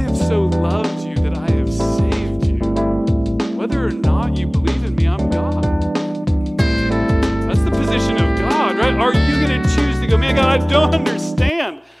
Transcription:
Already playing: D2
0.07 F#3 A3 C4 D4, closed hi-hat
0.19 E2 E3 G3 B3 D4, closed hi-hat
0.51 E3 G3 B3 D4, closed hi-hat
0.71 closed hi-hat
0.84 snare, closed hi-hat
1.16 E3 G3 B3 D4, kick, closed hi-hat
1.35 closed hi-hat
1.48 A1 G3 A3 C4 E4, kick, closed hi-hat
1.67 closed hi-hat
1.79 G3 A3 C4 E4, closed hi-hat
1.98 G1, kick, closed hi-hat
2.12 snare, closed hi-hat
2.43 G1, kick, closed hi-hat
2.61 G3 A3 C4 E4, closed hi-hat
2.76 G3 A3 C4 E4, closed hi-hat
3.07 A1, kick, closed hi-hat
3.26 closed hi-hat
3.40 snare, closed hi-hat
3.70 C2 G3 A3 C4 E4, closed hi-hat
3.91 closed hi-hat
4.04 D2 F#3 A3 C4 D4, kick, closed hi-hat
4.23 closed hi-hat
4.36 closed hi-hat
4.54 C2, kick, closed hi-hat
4.67 snare, closed hi-hat
4.87 closed hi-hat
4.98 D2, kick, closed hi-hat
5.18 F#3 A3 C4 D4, closed hi-hat
5.30 E2 E3 G3 B3 D4, closed hi-hat
5.52 closed hi-hat
5.62 E3 G3 B3 D4, kick, closed hi-hat
5.82 closed hi-hat
5.95 snare, closed hi-hat
6.15 closed hi-hat
6.27 E3 G3 B3 D4, kick, closed hi-hat
6.46 closed hi-hat
6.59 A1 G3 A3 C4 E4 C5, kick, closed hi-hat, crash, shaker
6.78 closed hi-hat, shaker
6.90 G3 A3 C4 E4 A4, closed hi-hat
7.08 G1, kick, closed hi-hat, shaker
7.22 snare, closed hi-hat, shaker
7.41 shaker
7.53 G1 G4, kick, closed hi-hat, shaker
7.72 G3 A3 C4 E4, closed hi-hat, shaker
7.87 G3 A3 C4 E4, closed hi-hat, shaker
8.05 shaker
8.18 A1, kick, closed hi-hat
8.37 closed hi-hat, shaker
8.51 snare, closed hi-hat, shaker
8.69 shaker
8.80 C2 G3 A3 C4 E4, closed hi-hat, shaker
9.00 closed hi-hat, shaker
9.14 D2 F#3 A3 C4 D4 A4, kick, closed hi-hat, shaker
9.33 snare, closed hi-hat, shaker
9.45 F#4, closed hi-hat
9.64 C2, kick, closed hi-hat, shaker
9.78 snare, closed hi-hat, shaker
9.96 shaker
10.09 D2 E4, kick, closed hi-hat, shaker
10.28 F#3 A3 C4 D4, closed hi-hat, shaker
10.41 E2 E3 G3 B3 D4, closed hi-hat, shaker
10.60 shaker
10.73 E3 G3 B3 D4, closed hi-hat
10.92 closed hi-hat, shaker
11.06 snare, closed hi-hat, shaker
11.24 shaker
11.38 E3 G3 B3 D4, kick, closed hi-hat, shaker

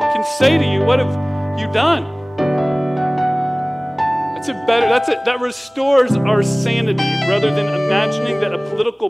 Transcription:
0.01 D5 A5
0.40 G2 D3 B3
0.80 B4 D5
2.38 D3 F#3 B3 F#4 D5
2.58 E5
2.97 F#5
3.18 F#5
3.98 A5
4.80 E5 G5
6.09 C3 E3 G3
6.98 G5
7.22 E5
7.36 E5
7.42 D3 D5
7.87 A3
8.28 G4
8.69 A4

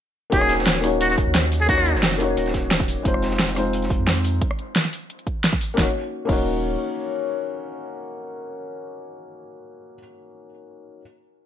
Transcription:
0.30 D#1 A#3 C#4 D#4 G#4, kick, closed hi-hat
0.34 F#4 C#5
0.41 cross-stick
0.49 snare, closed hi-hat
0.59 snare
0.67 snare, closed hi-hat
0.76 snare, closed hi-hat
0.81 A#3 C#4 D#4 F#4, cross-stick, closed hi-hat, open hi-hat
0.86 C#5
1.01 F#4, closed hi-hat
1.10 F#4, snare, closed hi-hat
1.18 D#1, kick, closed hi-hat
1.27 D#2
1.34 snare, closed hi-hat
1.52 closed hi-hat, open hi-hat
1.61 G#4
1.66 A#3 C#4 D#4 F#4, kick, closed hi-hat
1.71 C#5
1.78 cross-stick
1.86 closed hi-hat
1.95 F1, snare
2.03 snare, closed hi-hat, open hi-hat
2.11 snare, closed hi-hat
2.18 A#3 C#4 D#4 F#4, closed hi-hat, open hi-hat
2.23 C#5
2.37 D#1, closed hi-hat
2.46 snare, closed hi-hat
2.54 kick, snare, closed hi-hat
2.71 snare, closed hi-hat
2.80 kick, snare
2.88 closed hi-hat, open hi-hat
3.03 F1 G#3 C4 D#4 F4, kick, closed hi-hat
3.08 C5
3.14 cross-stick
3.22 snare, closed hi-hat
3.31 snare
3.39 snare, closed hi-hat
3.48 snare, closed hi-hat
3.54 G#3 C4 D#4 F4, cross-stick, closed hi-hat, open hi-hat
3.59 C5
3.73 closed hi-hat
3.82 snare, closed hi-hat
3.90 F1, kick, closed hi-hat
3.99 F2
4.07 snare, closed hi-hat
4.24 closed hi-hat, open hi-hat
4.42 kick, closed hi-hat
4.51 cross-stick
4.59 closed hi-hat
4.76 snare, closed hi-hat
4.85 snare, closed hi-hat
4.93 open hi-hat
5.10 closed hi-hat
5.19 closed hi-hat
5.27 kick, closed hi-hat
5.44 snare, closed hi-hat
5.53 kick, snare
5.61 open hi-hat
5.74 D#1 A#3 C#4 D#4, kick
5.78 F#4 C#5, snare
6.25 D#1 A#3 C#4 D#4, kick
6.29 F#4 C#5, crash

